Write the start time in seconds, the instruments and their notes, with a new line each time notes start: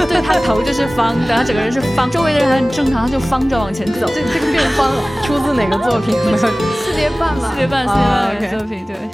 Already playing: clarinet E4, steel-string acoustic guitar D5
0.10 upright bass G1, steel-string acoustic guitar F3 C4 E4 A4
0.32 steel-string acoustic guitar C4 E4 A4 C5
0.44 upright bass F1, steel-string acoustic guitar F3 C4 E4 A4
0.66 steel-string acoustic guitar C4 E4 A4 B4
0.78 upright bass E1, steel-string acoustic guitar E3 B3 D4 G#4 B4, clarinet D4
1.13 steel-string acoustic guitar E3 B3 D4 G#4 B4
1.34 steel-string acoustic guitar B3 D4 G4 G#4
1.47 steel-string acoustic guitar E3 B3 D4 G#4 B4
1.69 steel-string acoustic guitar B3 D4 G#4
1.75 clarinet B3
1.80 upright bass A1, steel-string acoustic guitar E3 G3 C4 E4 A4 B4, clarinet C4
2.15 steel-string acoustic guitar E3 G3 C4 E4 A4 D5
2.36 steel-string acoustic guitar C4 E4 A4
2.40 steel-string acoustic guitar C5
2.49 steel-string acoustic guitar E3 G3 C4 E4 A4
2.70 steel-string acoustic guitar C4 E4 A4 B4
2.83 upright bass E1, steel-string acoustic guitar E3 G3 C4 E4 A4
3.07 steel-string acoustic guitar G4
3.18 steel-string acoustic guitar E3 G3 C4 E4 A4
3.38 steel-string acoustic guitar C4 E4 A4
3.52 steel-string acoustic guitar E3 G3 C4 E4 A4
3.73 steel-string acoustic guitar C4 E4 A4
3.84 upright bass F1, steel-string acoustic guitar F3 C4 E4 F4 A4, clarinet D4
4.07 steel-string acoustic guitar B4
4.18 upright bass G1, steel-string acoustic guitar F3 C4 E4 A4
4.42 steel-string acoustic guitar A4
4.52 upright bass F1, steel-string acoustic guitar F3 C4 E4 A4
4.76 steel-string acoustic guitar G#4
4.86 upright bass E1, steel-string acoustic guitar E3 B3 D4 G#4 B4, clarinet E4
5.21 steel-string acoustic guitar E3 B3 D4 G#4 B4, clarinet F4
5.55 steel-string acoustic guitar E3 B3 D4 G#4 B4
5.89 upright bass A1, steel-string acoustic guitar E3 G3 C4 E4 G4 A4, clarinet G4
6.12 steel-string acoustic guitar C5
6.23 steel-string acoustic guitar E3 G3 C4 E4 A4
6.46 steel-string acoustic guitar B4
6.57 steel-string acoustic guitar E3 G3 C4 E4 A4
6.90 upright bass E1, steel-string acoustic guitar E3 B3 D4 G#4 B4, clarinet E4
7.24 upright bass C2, steel-string acoustic guitar E3 B3 D4 G#4 B4
7.58 upright bass B1, steel-string acoustic guitar E3 B3 D4 G#4 B4
7.92 upright bass A1, steel-string acoustic guitar A2 E3 G3 C4 E4 A4, clarinet E4